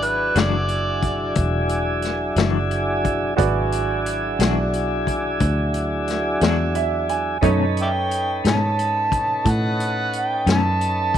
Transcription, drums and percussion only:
0.02 closed hi-hat
0.36 snare, closed hi-hat
0.69 closed hi-hat
1.02 kick, closed hi-hat
1.35 kick, closed hi-hat
1.69 closed hi-hat
2.02 snare, closed hi-hat
2.36 snare, closed hi-hat
2.71 closed hi-hat
3.05 kick, closed hi-hat
3.38 kick, closed hi-hat
3.72 closed hi-hat
4.06 closed hi-hat
4.40 snare, closed hi-hat
4.73 closed hi-hat
5.07 kick, closed hi-hat
5.40 kick, closed hi-hat
5.74 closed hi-hat
6.08 snare, closed hi-hat
6.41 snare, closed hi-hat
6.75 closed hi-hat
7.09 closed hi-hat
7.43 kick, closed hi-hat
7.77 closed hi-hat
8.11 closed hi-hat
8.45 snare, closed hi-hat
8.79 closed hi-hat
9.12 kick, closed hi-hat
9.45 kick, closed hi-hat
9.80 closed hi-hat
10.13 closed hi-hat
10.47 snare, closed hi-hat
10.81 closed hi-hat
11.14 kick

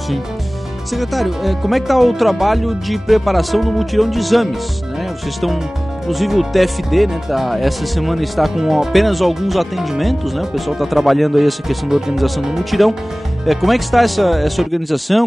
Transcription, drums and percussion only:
0.00 pandeiro, shaker
0.12 pandeiro
0.25 pandeiro, shaker
0.39 pandeiro, shaker, surdo
0.54 pandeiro, shaker
0.65 pandeiro, shaker
0.78 pandeiro, shaker
0.93 pandeiro, shaker, surdo
1.07 pandeiro, shaker
1.19 pandeiro, surdo
1.32 pandeiro, shaker
1.47 pandeiro, shaker, surdo
1.61 pandeiro, shaker
1.72 pandeiro, shaker
1.86 pandeiro, shaker
2.01 pandeiro, shaker, surdo
2.15 pandeiro, shaker
2.27 pandeiro
2.40 pandeiro, shaker
2.54 pandeiro, shaker, surdo
2.69 pandeiro, shaker
2.81 pandeiro, shaker
2.94 pandeiro, shaker
3.09 pandeiro, shaker, surdo
3.23 pandeiro, shaker
3.34 pandeiro, surdo
3.48 pandeiro, shaker
3.62 pandeiro, shaker, surdo
3.77 pandeiro, shaker
3.89 pandeiro, shaker
4.01 pandeiro, shaker
4.15 pandeiro, shaker, surdo
4.29 pandeiro, shaker
4.42 pandeiro
4.54 pandeiro, shaker
4.69 pandeiro, shaker, surdo
4.83 pandeiro, shaker
4.95 pandeiro
5.08 pandeiro, shaker
5.22 pandeiro, shaker, surdo
5.36 pandeiro, shaker
5.48 pandeiro, shaker, surdo
5.61 pandeiro, shaker
5.76 pandeiro, shaker, surdo
5.90 pandeiro, shaker
6.02 pandeiro, shaker
6.15 pandeiro, shaker
6.30 pandeiro, shaker, surdo
6.44 pandeiro, shaker
6.56 pandeiro, shaker
6.69 pandeiro, shaker
6.83 pandeiro, shaker, surdo
6.97 pandeiro, shaker
7.10 pandeiro
7.22 pandeiro, shaker
7.37 pandeiro, shaker, surdo
7.51 pandeiro, shaker
7.64 pandeiro, surdo
7.77 pandeiro, shaker
7.92 pandeiro, shaker, surdo
8.05 pandeiro, shaker
8.17 pandeiro
8.30 pandeiro, shaker
8.44 pandeiro, shaker, surdo
8.58 pandeiro, shaker
8.70 pandeiro
8.82 pandeiro, shaker
8.97 pandeiro, shaker, surdo
9.11 pandeiro, shaker
9.23 pandeiro, shaker
9.36 pandeiro, shaker
9.51 pandeiro, shaker, surdo
9.65 pandeiro, shaker
9.77 pandeiro
9.90 pandeiro, shaker
10.04 pandeiro, shaker, surdo
10.18 pandeiro, shaker
10.30 pandeiro
10.43 pandeiro, shaker
10.58 pandeiro, shaker, surdo
10.72 pandeiro, shaker
10.84 pandeiro
10.96 pandeiro, shaker
11.64 pandeiro, shaker, surdo
11.78 pandeiro, tamborim, shaker
11.91 pandeiro
12.03 pandeiro, tamborim, shaker
12.18 pandeiro, tamborim, shaker, surdo
12.32 pandeiro, shaker
12.44 pandeiro, tamborim
12.57 pandeiro, tamborim, shaker, surdo
12.72 pandeiro, tamborim, shaker, surdo
12.85 pandeiro, shaker
12.97 pandeiro, tamborim, surdo
13.10 pandeiro, shaker, surdo
13.25 pandeiro, tamborim, shaker, surdo
13.39 pandeiro, shaker
13.51 pandeiro, tamborim
13.64 pandeiro, tamborim, shaker, surdo
13.79 pandeiro, shaker, surdo
13.93 pandeiro, tamborim, shaker
14.05 pandeiro, shaker
14.18 pandeiro, tamborim, shaker
14.32 pandeiro, tamborim, shaker, surdo
14.47 pandeiro, shaker
14.59 pandeiro, tamborim

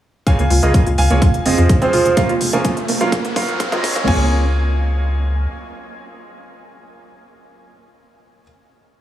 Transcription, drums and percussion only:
0.27 kick, closed hi-hat
0.39 closed hi-hat
0.50 open hi-hat
0.63 closed hi-hat
0.74 kick, closed hi-hat
0.87 closed hi-hat
0.98 open hi-hat
1.10 closed hi-hat
1.22 kick, closed hi-hat
1.34 closed hi-hat
1.46 open hi-hat
1.58 closed hi-hat
1.69 kick, closed hi-hat
1.82 closed hi-hat
1.93 open hi-hat
2.05 closed hi-hat
2.17 kick, closed hi-hat
2.29 closed hi-hat
2.41 open hi-hat
2.53 closed hi-hat
2.65 kick, closed hi-hat
2.77 closed hi-hat
2.88 open hi-hat
3.01 closed hi-hat
3.12 kick, closed hi-hat
3.25 closed hi-hat
3.36 kick, open hi-hat
3.48 closed hi-hat
3.60 kick, closed hi-hat
3.72 kick, closed hi-hat
3.84 kick, open hi-hat
3.96 kick
4.08 kick, crash

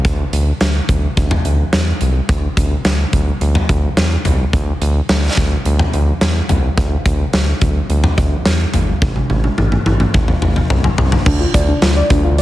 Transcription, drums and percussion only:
0.05 kick, closed hi-hat
0.33 closed hi-hat
0.61 snare, closed hi-hat
0.89 kick, closed hi-hat
1.17 kick, closed hi-hat
1.31 mid tom
1.45 closed hi-hat
1.73 snare, closed hi-hat
2.01 closed hi-hat
2.29 kick, closed hi-hat
2.57 kick, closed hi-hat
2.85 snare, closed hi-hat
3.13 kick, closed hi-hat
3.41 closed hi-hat
3.55 mid tom
3.69 kick, closed hi-hat
3.97 snare, closed hi-hat
4.25 closed hi-hat, mid tom
4.53 kick, closed hi-hat
4.82 closed hi-hat
5.09 snare, closed hi-hat
5.37 kick, closed hi-hat
5.66 closed hi-hat
5.79 mid tom
5.93 closed hi-hat
6.21 snare, closed hi-hat
6.49 closed hi-hat, mid tom
6.78 kick, closed hi-hat
7.06 kick, closed hi-hat
7.33 snare, closed hi-hat
7.61 kick, closed hi-hat
7.90 closed hi-hat
8.04 mid tom
8.18 kick, closed hi-hat
8.46 snare, closed hi-hat
8.74 closed hi-hat, mid tom
9.02 kick, high tom
9.16 high tom
9.30 high tom
9.44 high tom
9.58 mid tom
9.72 mid tom
9.86 mid tom
10.00 mid tom
10.14 kick, mid tom
10.28 mid tom
10.42 mid tom
10.56 mid tom
10.70 floor tom
10.84 floor tom
10.98 floor tom
11.12 floor tom
11.26 kick, crash
11.54 kick, closed hi-hat
11.82 snare, closed hi-hat
12.10 kick, closed hi-hat

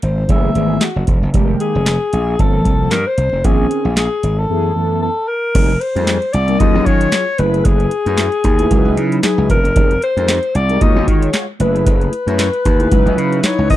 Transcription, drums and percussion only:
0.02 closed hi-hat
0.29 kick, closed hi-hat
0.55 closed hi-hat
0.81 snare, clap, closed hi-hat
1.07 kick, closed hi-hat
1.34 kick, closed hi-hat
1.60 closed hi-hat
1.86 snare, clap, closed hi-hat
2.13 closed hi-hat
2.39 kick, closed hi-hat
2.65 kick, closed hi-hat
2.91 snare, clap, closed hi-hat
3.18 closed hi-hat
3.44 kick, closed hi-hat
3.71 closed hi-hat
3.97 snare, clap, closed hi-hat
4.23 closed hi-hat
5.55 kick, closed hi-hat, crash
5.70 closed hi-hat
5.81 closed hi-hat
5.96 closed hi-hat
6.07 snare, clap, closed hi-hat
6.22 closed hi-hat
6.33 closed hi-hat
6.48 closed hi-hat
6.60 kick, closed hi-hat
6.86 kick, closed hi-hat
7.01 closed hi-hat
7.12 snare, clap, closed hi-hat
7.38 closed hi-hat
7.54 closed hi-hat
7.65 kick, closed hi-hat
7.80 closed hi-hat
7.91 closed hi-hat
8.06 closed hi-hat
8.18 snare, clap, closed hi-hat
8.32 closed hi-hat
8.44 kick, closed hi-hat
8.59 closed hi-hat
8.71 kick, closed hi-hat
8.97 closed hi-hat
9.12 closed hi-hat
9.23 snare, clap, closed hi-hat
9.49 kick, closed hi-hat
9.65 closed hi-hat
9.76 kick, closed hi-hat
9.91 closed hi-hat
10.02 closed hi-hat
10.17 closed hi-hat
10.28 snare, clap, closed hi-hat
10.43 closed hi-hat
10.55 closed hi-hat
10.69 closed hi-hat
10.81 kick, closed hi-hat
11.07 kick, closed hi-hat
11.22 closed hi-hat
11.33 snare, clap, closed hi-hat
11.60 closed hi-hat
11.76 closed hi-hat
11.86 kick, closed hi-hat
12.01 closed hi-hat
12.13 closed hi-hat
12.28 closed hi-hat
12.39 snare, clap, closed hi-hat
12.53 closed hi-hat
12.65 kick, closed hi-hat
12.80 closed hi-hat
12.91 kick, closed hi-hat
13.07 closed hi-hat
13.18 closed hi-hat
13.33 closed hi-hat
13.43 snare, clap, closed hi-hat
13.70 kick, open hi-hat

